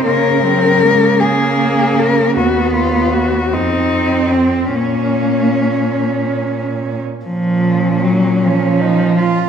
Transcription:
X:1
M:6/8
L:1/16
Q:3/8=51
K:Bbm
V:1 name="Cello"
B6 A4 B2 | ^F2 =F2 ^F2 E4 C2 | B,6 z6 | D12 |]
V:2 name="Cello"
D2 C2 B,8 | =B,6 C6 | D8- D3 z | z6 D2 E2 F2 |]
V:3 name="Cello"
B,2 G,2 A,2 B,6 | =B,6 C6 | D8- D z3 | F,4 G,2 F,6 |]
V:4 name="Cello" clef=bass
D,12 | ^D,,6 F,,6 | B,,8- B,,3 z | B,,12 |]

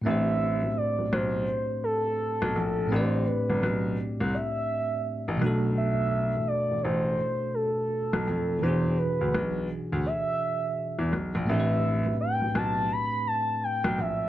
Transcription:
X:1
M:4/4
L:1/16
Q:"Swing 16ths" 1/4=84
K:Ador
V:1 name="Soft synth lead"
e4 d2 c4 A6 | c2 B4 z2 e6 z2 | e4 d2 c4 A6 | c2 B4 z2 e6 z2 |
e4 g2 a2 b2 a2 g2 e2 |]
V:2 name="Tine electric piano"
[A,,A,CDGc]16 | [A,,A,CDGd]12- [A,,A,CDGd]2 [B,,A,DFA]2- | [B,,A,DFA]12- [B,,A,DFA]2 z2 | [B,,E,DF^G]16 |
[A,,A,CDG_B=B]16 |]
V:3 name="Grand piano" clef=bass
A,,,3 B,,, z B,,, B,,,2 z4 z B,,, _B,,,2 | A,,,2 z G,,, B,,,2 z C,, z4 z A,,, B,,,2- | B,,,3 A,,, z A,,, A,,,2 z4 z B,,, =F,,2 | E,,2 z D,, B,,,2 z D,, z4 z E,, B,,, _B,,, |
A,,,3 B,,, z B,,, B,,,2 z4 z B,,, _B,,,2 |]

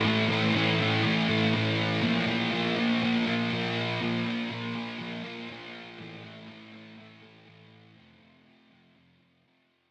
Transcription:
X:1
M:4/4
L:1/8
Q:1/4=121
K:Aphr
V:1 name="Distorted electric guitar" clef=bass
[A,,E,A,] [E,A,] [A,,E,A,] [E,A,] [A,,E,A,] [E,A,] [A,,E,A,]2 | [B,,F,B,] [F,B,] [B,,F,B,] [F,B,] [B,,F,B,] [F,B,] [B,,F,B,]2 | [B,,F,B,] [F,B,] [B,,F,B,] [F,B,] [B,,F,B,] [F,B,] [B,,F,B,]2 | [A,,E,A,] [E,A,] [A,,E,A,] [E,A,] [A,,E,A,] [E,A,] [A,,E,A,]2 |
[F,,C,F,] [C,F,] [F,,C,F,] [C,F,] [F,,C,F,] [C,F,] [F,,C,F,]2 |]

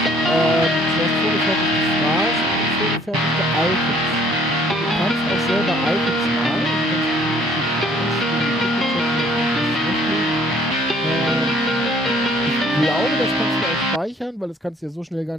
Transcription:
X:1
M:4/4
L:1/8
Q:1/4=155
K:Eb
V:1 name="Lead electric guitar"
[Ee] [Ff]2 [Ee]4- [Ee]- | [Ee]6 z2 | z8 | [G,G] [A,A] [B,B] [B,B] [B,B] [Cc] [B,B] [B,B]- |
[B,B] [Dd] [Ee]4 z2 | [G,G]2 [B,B] [B,B] [B,B] [Cc] [B,B] [B,B]- | [B,B] [Dd] [Ee]4 z2 | [G,G]2 [B,B] [B,B] [B,B] [Cc] [B,B] [B,B]- |
[B,B] [Dd] [Ee]4 z2 |]
V:2 name="Distorted electric guitar" clef=bass
[E,,B,,E,G,B,E]3 [E,,B,,E,G,B,E]4 [E,,B,,E,G,B,E]- | [E,,B,,E,G,B,E]3 [E,,B,,E,G,B,E]4 z | [E,,B,,E,] [E,,B,,E,] [E,,B,,E,] [E,,B,,E,] [E,,B,,E,] [E,,B,,E,] [E,,B,,E,] [E,,B,,E,] | [E,,B,,E,]2 [E,,B,,E,] [E,,B,,E,] [E,,B,,E,]2 [E,,B,,E,] [E,,B,,E,] |
[E,,B,,E,]2 [E,,B,,E,] [E,,B,,E,] [E,,B,,E,]2 [E,,B,,E,] [E,,B,,E,] | [E,,B,,E,]2 [E,,B,,E,] [E,,B,,E,] [E,,B,,E,]2 [E,,B,,E,] [E,,B,,E,] | [E,,B,,E,]2 [E,,B,,E,] [E,,B,,E,] [E,,B,,E,]2 [E,,B,,E,] [C,G,C] | [C,G,C]2 [C,G,C] [C,G,C] [C,G,C]2 [C,G,C] [C,G,C] |
[C,G,C]2 [C,G,C] [C,G,C] [C,G,C]2 [C,G,C] [C,G,C] |]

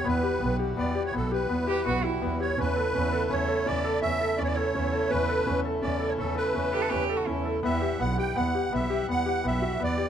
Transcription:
X:1
M:7/4
L:1/16
Q:1/4=166
K:Edor
V:1 name="Accordion"
B6 z2 d3 c A2 B8 z4 c2 | B8 c4 d4 e4 d/2 c/2 d c6 | B6 z2 d3 c A2 B8 z6 | e4 f2 g2 f4 e4 f4 e4 d4 |]
V:2 name="Cello"
z16 z2 G2 F2 E3 z3 | z24 z4 | z16 z2 G A G3 F E3 z | z24 z4 |]
V:3 name="Felt piano"
B,2 G2 B,2 G2 B,2 G2 B,2 G2 B,2 G2 B,2 F2 B,2 G2 | C2 A2 C2 A2 C2 A2 C2 A2 C2 A2 C2 A2 C2 A2 | C2 A2 C2 A2 C2 A2 C2 A2 C2 A2 C2 A2 C2 A2 | B,2 G2 B,2 G2 B,2 G2 B,2 G2 B,2 G2 B,2 F2 B,2 G2 |]
V:4 name="Harmonium" clef=bass
[E,G,F]24- [E,G,F]4 | [C,A,E]24- [C,A,E]4- | [C,A,E]24- [C,A,E]4 | [E,G,f]24- [E,G,f]4 |]
V:5 name="Double bass" clef=bass
E,,4 B,,,4 E,,4 B,,,4 E,,2 z2 B,,,4 E,,4 | E,,4 E,,4 E,,4 E,,4 E,,2 z2 E,,4 E,,4 | E,,4 E,,4 E,,4 E,,4 E,,2 z2 E,,4 E,,4 | E,,4 B,,,4 E,,4 B,,,4 E,,2 z2 B,,,4 E,,4 |]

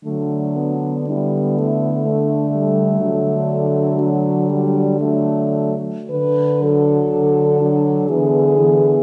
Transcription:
X:1
M:3/4
L:1/8
Q:1/4=60
K:D
V:1 name="French horn"
D2 E2 D2 | D2 D2 D z | B A3 ^G2 |]
V:2 name="French horn"
A, B, B,2 A, G, | F,4 F, z | z D2 D B, B, |]
V:3 name="French horn" clef=bass
F,2 G, A,3- | A,2 F, G, A, z | z F,2 F, E, E, |]
V:4 name="French horn" clef=bass
D,6 | D,4- D, z | D,2 D,2 D,2 |]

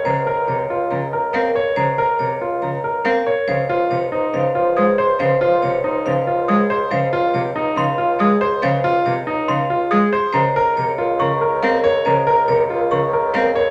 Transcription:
X:1
M:4/4
L:1/8
Q:1/4=140
K:Db
V:1 name="Celesta"
b z4 z f z | b z4 z f z | f z4 z e' z | f z4 z e' z |
f z3 c' z e' z | f z3 c' z e' z | b z3 d' z f z | b z3 d' z f z |]
V:2 name="Vibraphone"
c z d z b z B z | c z d z b z B z | c z d z f z A z | c z d z f z A z |
c z d z f z A z | c z d z f z A z | c z d z b z B z | c z d z b z B z |]
V:3 name="French horn"
z8 | z8 | c c c c c c c c | c c c c c c c z |
z8 | z8 | B B B B B B B B | B B B B B B B z |]
V:4 name="Grand piano"
z B z F z B z d | z B z F z B z d | z F z E z F z c | z F z E z F z c |
z F z E z F z c | z F z E z F z c | z B z F z B z d | z B z F z B z d |]
V:5 name="Cello" clef=bass
D, z C, z D, z C z | D, z C, z D, z C z | D, z C, z D, z A, z | D, z C, z D, z A, z |
D, z C, z D, z A, z | D, z C, z D, z A, z | D, z C, z D, z C z | D, z C, z D, z C z |]
V:6 name="Bassoon" clef=bass
D,,8- | D,,8 | D,,8- | D,,8- |
D,,8- | D,,8 | D,,8- | D,,8 |]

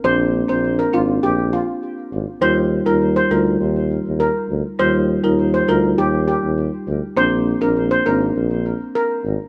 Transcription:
X:1
M:4/4
L:1/16
Q:1/4=101
K:Eb
V:1 name="Steel pan"
c z2 c z B F z G z F z4 z | c z2 B z c B z4 z B3 z | c z2 B z c B z G z G z4 z | c z2 B z c B z4 z B3 z |]
V:2 name="Marimba"
[B,CD]3 [B,CD] z2 [B,CD] z8 z | [G,EF]3 [G,EF] z2 [G,EF] z8 z | [G,EF]3 [G,EF] z2 [G,EF] z8 z | [B,CD]3 [B,CD] z2 [B,CD] z8 z |]
V:3 name="Tuba" clef=bass
B,,,3 B,,,3 A,,,2 B,,,3 z3 A,,, z | E,,3 E,,3 D,,2 E,,3 E,,2 z D,, z | E,,3 E,,3 D,,2 E,,3 E,,2 z D,, z | B,,,3 B,,,3 A,,,2 B,,,3 z3 A,,, z |]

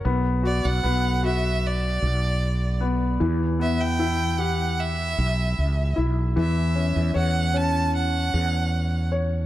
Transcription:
X:1
M:4/4
L:1/16
Q:1/4=76
K:Bm
V:1 name="Violin"
z2 d f3 e2 d6 z2 | z2 e g3 f2 e6 z2 | e4 f2 a2 f6 z2 |]
V:2 name="Grand piano"
B,2 F2 B,2 F8 B,2 | E,2 B,2 E2 G8 E2 | E,2 C2 c2 C8 c2 |]
V:3 name="Fretless electric bass" clef=bass
B,,,3 B,,, B,,,6 B,,,6 | E,,8- E,,2 B,,,2 C,,2 B,,,2 | E,,3 E,, E,,6 E,,6 |]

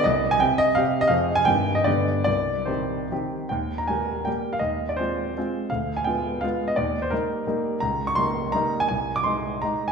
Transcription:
X:1
M:3/4
L:1/16
Q:1/4=165
K:Cm
V:1 name="Grand piano"
e3 a g2 e2 f3 e | f3 a g3 e d4 | d4 c4 z4 | [K:Eb] g3 b a4 g3 f |
e3 d c8 | f3 a g4 f3 e | d3 c B8 | b3 _d' c'4 b3 a |
a3 d' c'4 b3 a |]
V:2 name="Grand piano"
C,,4 [C,CG]4 [C,CG]4 | [F,,C,CA]4 [G,,E,CG]4 [G,,D,=B,G]4 | C,,4 [E,CG]4 [E,CG]4 | [K:Eb] E,,4 [G,B,G]4 [G,B,G]4 |
E,,4 [A,CF]4 [A,CF]4 | D,,4 [A,=B,F]4 [A,B,F]4 | E,,4 [G,B,E]4 [G,B,E]4 | _D,,4 [G,B,E]4 [G,B,E]4 |
C,,4 [A,E]4 [A,E]4 |]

